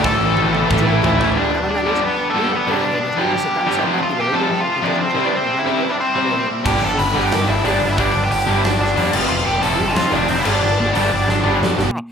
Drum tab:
CC |--------|--------|--------|--------|
HH |--------|--------|--------|--------|
SD |o-------|--------|--------|--------|
T1 |--oo----|--------|--------|--------|
T2 |----o---|--------|--------|--------|
FT |------oo|--------|--------|--------|
BD |o---o---|--------|--------|--------|

CC |--------|x-------|-------x|-------x|
HH |--------|--o-o-o-|o-o-o-o-|--o-o-o-|
SD |--------|----o---|----o---|----o---|
T1 |--------|--------|--------|--------|
T2 |--------|--------|--------|--------|
FT |--------|--------|--------|--------|
BD |--------|o-------|o-------|--------|

CC |--------|
HH |--o-----|
SD |----o-oo|
T1 |--------|
T2 |--------|
FT |--------|
BD |--------|